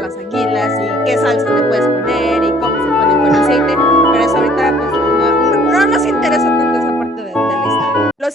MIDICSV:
0, 0, Header, 1, 6, 480
1, 0, Start_track
1, 0, Key_signature, 3, "major"
1, 0, Tempo, 574713
1, 275, Time_signature, 2, 2, 24, 8
1, 4113, Tempo, 605449
1, 6639, End_track
2, 0, Start_track
2, 0, Title_t, "Flute"
2, 0, Program_c, 0, 73
2, 278, Note_on_c, 0, 78, 81
2, 518, Note_on_c, 0, 76, 66
2, 530, Note_off_c, 0, 78, 0
2, 756, Note_on_c, 0, 74, 73
2, 769, Note_off_c, 0, 76, 0
2, 998, Note_on_c, 0, 73, 79
2, 1010, Note_off_c, 0, 74, 0
2, 1227, Note_off_c, 0, 73, 0
2, 1232, Note_on_c, 0, 71, 73
2, 1936, Note_off_c, 0, 71, 0
2, 2187, Note_on_c, 0, 83, 84
2, 2241, Note_off_c, 0, 83, 0
2, 2424, Note_on_c, 0, 81, 90
2, 2658, Note_on_c, 0, 80, 80
2, 2671, Note_off_c, 0, 81, 0
2, 2888, Note_off_c, 0, 80, 0
2, 2893, Note_on_c, 0, 78, 96
2, 2948, Note_off_c, 0, 78, 0
2, 3138, Note_on_c, 0, 85, 97
2, 3369, Note_off_c, 0, 85, 0
2, 3374, Note_on_c, 0, 83, 88
2, 3430, Note_off_c, 0, 83, 0
2, 3616, Note_on_c, 0, 81, 84
2, 3672, Note_off_c, 0, 81, 0
2, 3861, Note_on_c, 0, 80, 93
2, 3916, Note_off_c, 0, 80, 0
2, 4103, Note_on_c, 0, 83, 89
2, 4157, Note_off_c, 0, 83, 0
2, 4335, Note_on_c, 0, 81, 66
2, 4578, Note_on_c, 0, 80, 74
2, 4590, Note_off_c, 0, 81, 0
2, 4686, Note_off_c, 0, 80, 0
2, 4691, Note_on_c, 0, 78, 65
2, 4747, Note_off_c, 0, 78, 0
2, 4945, Note_on_c, 0, 81, 59
2, 4992, Note_off_c, 0, 81, 0
2, 5054, Note_on_c, 0, 80, 67
2, 5777, Note_off_c, 0, 80, 0
2, 6035, Note_on_c, 0, 81, 77
2, 6083, Note_off_c, 0, 81, 0
2, 6165, Note_on_c, 0, 80, 74
2, 6271, Note_on_c, 0, 83, 78
2, 6283, Note_off_c, 0, 80, 0
2, 6395, Note_on_c, 0, 81, 69
2, 6407, Note_off_c, 0, 83, 0
2, 6505, Note_off_c, 0, 81, 0
2, 6510, Note_on_c, 0, 83, 75
2, 6563, Note_off_c, 0, 83, 0
2, 6639, End_track
3, 0, Start_track
3, 0, Title_t, "Oboe"
3, 0, Program_c, 1, 68
3, 272, Note_on_c, 1, 69, 51
3, 380, Note_off_c, 1, 69, 0
3, 514, Note_on_c, 1, 69, 48
3, 622, Note_off_c, 1, 69, 0
3, 738, Note_on_c, 1, 69, 50
3, 849, Note_off_c, 1, 69, 0
3, 969, Note_on_c, 1, 69, 49
3, 1081, Note_off_c, 1, 69, 0
3, 1215, Note_on_c, 1, 68, 58
3, 1325, Note_off_c, 1, 68, 0
3, 1453, Note_on_c, 1, 68, 51
3, 1565, Note_off_c, 1, 68, 0
3, 1701, Note_on_c, 1, 69, 54
3, 1811, Note_off_c, 1, 69, 0
3, 1931, Note_on_c, 1, 69, 57
3, 2043, Note_off_c, 1, 69, 0
3, 2184, Note_on_c, 1, 69, 63
3, 2298, Note_on_c, 1, 71, 55
3, 2311, Note_off_c, 1, 69, 0
3, 2416, Note_on_c, 1, 69, 59
3, 2428, Note_off_c, 1, 71, 0
3, 2543, Note_on_c, 1, 71, 56
3, 2555, Note_off_c, 1, 69, 0
3, 2653, Note_off_c, 1, 71, 0
3, 2658, Note_on_c, 1, 71, 56
3, 2787, Note_on_c, 1, 68, 59
3, 2800, Note_off_c, 1, 71, 0
3, 2893, Note_on_c, 1, 71, 57
3, 2905, Note_off_c, 1, 68, 0
3, 3026, Note_on_c, 1, 68, 52
3, 3038, Note_off_c, 1, 71, 0
3, 3144, Note_off_c, 1, 68, 0
3, 3148, Note_on_c, 1, 69, 61
3, 3262, Note_on_c, 1, 73, 56
3, 3274, Note_off_c, 1, 69, 0
3, 3374, Note_on_c, 1, 69, 59
3, 3387, Note_off_c, 1, 73, 0
3, 3507, Note_on_c, 1, 73, 58
3, 3520, Note_off_c, 1, 69, 0
3, 3625, Note_off_c, 1, 73, 0
3, 3630, Note_on_c, 1, 71, 57
3, 3749, Note_on_c, 1, 74, 54
3, 3762, Note_off_c, 1, 71, 0
3, 3872, Note_on_c, 1, 71, 57
3, 3884, Note_off_c, 1, 74, 0
3, 3999, Note_on_c, 1, 74, 58
3, 4011, Note_off_c, 1, 71, 0
3, 4104, Note_off_c, 1, 74, 0
3, 4109, Note_on_c, 1, 69, 65
3, 4550, Note_off_c, 1, 69, 0
3, 4581, Note_on_c, 1, 69, 55
3, 5061, Note_on_c, 1, 64, 52
3, 5073, Note_off_c, 1, 69, 0
3, 5795, Note_off_c, 1, 64, 0
3, 6033, Note_on_c, 1, 73, 70
3, 6480, Note_off_c, 1, 73, 0
3, 6505, Note_on_c, 1, 71, 66
3, 6639, Note_off_c, 1, 71, 0
3, 6639, End_track
4, 0, Start_track
4, 0, Title_t, "French horn"
4, 0, Program_c, 2, 60
4, 33, Note_on_c, 2, 71, 58
4, 266, Note_off_c, 2, 71, 0
4, 271, Note_on_c, 2, 69, 58
4, 741, Note_off_c, 2, 69, 0
4, 753, Note_on_c, 2, 69, 62
4, 1220, Note_off_c, 2, 69, 0
4, 1233, Note_on_c, 2, 68, 62
4, 1339, Note_off_c, 2, 68, 0
4, 1465, Note_on_c, 2, 66, 62
4, 1701, Note_off_c, 2, 66, 0
4, 1706, Note_on_c, 2, 64, 68
4, 2179, Note_off_c, 2, 64, 0
4, 2186, Note_on_c, 2, 62, 76
4, 3138, Note_on_c, 2, 64, 72
4, 3151, Note_off_c, 2, 62, 0
4, 3620, Note_on_c, 2, 66, 69
4, 3632, Note_off_c, 2, 64, 0
4, 3939, Note_off_c, 2, 66, 0
4, 4108, Note_on_c, 2, 68, 75
4, 4550, Note_off_c, 2, 68, 0
4, 4585, Note_on_c, 2, 66, 60
4, 5057, Note_off_c, 2, 66, 0
4, 5062, Note_on_c, 2, 64, 49
4, 5781, Note_off_c, 2, 64, 0
4, 6035, Note_on_c, 2, 61, 57
4, 6143, Note_off_c, 2, 61, 0
4, 6273, Note_on_c, 2, 61, 52
4, 6380, Note_off_c, 2, 61, 0
4, 6511, Note_on_c, 2, 62, 51
4, 6617, Note_off_c, 2, 62, 0
4, 6639, End_track
5, 0, Start_track
5, 0, Title_t, "Clarinet"
5, 0, Program_c, 3, 71
5, 272, Note_on_c, 3, 61, 53
5, 381, Note_off_c, 3, 61, 0
5, 516, Note_on_c, 3, 61, 48
5, 623, Note_off_c, 3, 61, 0
5, 758, Note_on_c, 3, 61, 49
5, 865, Note_off_c, 3, 61, 0
5, 997, Note_on_c, 3, 61, 49
5, 1103, Note_off_c, 3, 61, 0
5, 1232, Note_on_c, 3, 62, 54
5, 1338, Note_off_c, 3, 62, 0
5, 1480, Note_on_c, 3, 62, 55
5, 1585, Note_off_c, 3, 62, 0
5, 1713, Note_on_c, 3, 64, 58
5, 1821, Note_off_c, 3, 64, 0
5, 1956, Note_on_c, 3, 64, 52
5, 2063, Note_off_c, 3, 64, 0
5, 2194, Note_on_c, 3, 62, 59
5, 2320, Note_on_c, 3, 66, 53
5, 2332, Note_off_c, 3, 62, 0
5, 2442, Note_on_c, 3, 62, 58
5, 2454, Note_off_c, 3, 66, 0
5, 2551, Note_on_c, 3, 66, 53
5, 2563, Note_off_c, 3, 62, 0
5, 2665, Note_off_c, 3, 66, 0
5, 2670, Note_on_c, 3, 62, 59
5, 2788, Note_on_c, 3, 64, 57
5, 2801, Note_off_c, 3, 62, 0
5, 2899, Note_on_c, 3, 62, 60
5, 2912, Note_off_c, 3, 64, 0
5, 3018, Note_on_c, 3, 64, 55
5, 3031, Note_off_c, 3, 62, 0
5, 3135, Note_off_c, 3, 64, 0
5, 3140, Note_on_c, 3, 61, 64
5, 3266, Note_on_c, 3, 64, 59
5, 3278, Note_off_c, 3, 61, 0
5, 3374, Note_on_c, 3, 61, 59
5, 3387, Note_off_c, 3, 64, 0
5, 3500, Note_on_c, 3, 64, 54
5, 3512, Note_off_c, 3, 61, 0
5, 3617, Note_off_c, 3, 64, 0
5, 3622, Note_on_c, 3, 62, 54
5, 3752, Note_on_c, 3, 66, 54
5, 3764, Note_off_c, 3, 62, 0
5, 3864, Note_on_c, 3, 62, 54
5, 3876, Note_off_c, 3, 66, 0
5, 3991, Note_on_c, 3, 66, 52
5, 4004, Note_off_c, 3, 62, 0
5, 4103, Note_off_c, 3, 66, 0
5, 4108, Note_on_c, 3, 64, 63
5, 4588, Note_on_c, 3, 62, 55
5, 4600, Note_off_c, 3, 64, 0
5, 5065, Note_off_c, 3, 62, 0
5, 5070, Note_on_c, 3, 59, 49
5, 5785, Note_off_c, 3, 59, 0
5, 6047, Note_on_c, 3, 64, 54
5, 6152, Note_off_c, 3, 64, 0
5, 6285, Note_on_c, 3, 64, 51
5, 6390, Note_off_c, 3, 64, 0
5, 6513, Note_on_c, 3, 64, 51
5, 6619, Note_off_c, 3, 64, 0
5, 6639, End_track
6, 0, Start_track
6, 0, Title_t, "Bassoon"
6, 0, Program_c, 4, 70
6, 276, Note_on_c, 4, 45, 57
6, 697, Note_off_c, 4, 45, 0
6, 755, Note_on_c, 4, 45, 59
6, 1175, Note_off_c, 4, 45, 0
6, 1232, Note_on_c, 4, 47, 65
6, 1652, Note_off_c, 4, 47, 0
6, 1708, Note_on_c, 4, 37, 69
6, 2133, Note_off_c, 4, 37, 0
6, 2191, Note_on_c, 4, 38, 66
6, 3141, Note_on_c, 4, 37, 69
6, 3153, Note_off_c, 4, 38, 0
6, 3629, Note_on_c, 4, 38, 68
6, 3642, Note_off_c, 4, 37, 0
6, 4108, Note_off_c, 4, 38, 0
6, 4113, Note_on_c, 4, 37, 65
6, 4583, Note_on_c, 4, 38, 60
6, 4595, Note_off_c, 4, 37, 0
6, 5064, Note_on_c, 4, 40, 50
6, 5076, Note_off_c, 4, 38, 0
6, 5797, Note_off_c, 4, 40, 0
6, 6035, Note_on_c, 4, 45, 58
6, 6143, Note_off_c, 4, 45, 0
6, 6275, Note_on_c, 4, 45, 56
6, 6382, Note_off_c, 4, 45, 0
6, 6514, Note_on_c, 4, 44, 60
6, 6620, Note_off_c, 4, 44, 0
6, 6639, End_track
0, 0, End_of_file